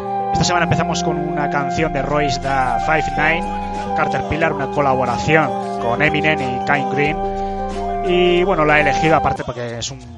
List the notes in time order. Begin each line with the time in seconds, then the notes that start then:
Already playing: G4 C5 D5
0.05 G5
0.20 B4
0.36 F3 F4 F5
0.40 G#5
0.74 F5
0.90 G5
1.06 F4 G5
1.42 G5
1.61 F5
1.97 G5
2.13 F5
2.48 G5 G#5
2.56 G5
2.66 F5 G5
3.01 G5
3.17 G3 B4 G#5
3.36 G3
3.72 G4
3.86 G3 B4 G5
4.21 D5 F5
4.41 G4
4.51 B5
4.58 G#5
4.77 C5
4.93 G3
5.28 D5 G5
5.48 G4 C5
5.63 F5
5.83 B4
5.98 G3 G4 G5
6.18 G4
6.53 G4
6.69 G3 B4
7.05 D5
7.23 G4
7.59 C5
7.74 G4 F5
8.11 D5
8.29 G4 C5
8.65 B4
8.79 G3 G5
9.00 C5
9.16 B4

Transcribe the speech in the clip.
Esta semana empezamos con una canción de Royce da 5'9, Caterpillar, una colaboración con Eminem y Kanye Green. Y bueno, la he elegido aparte porque es un,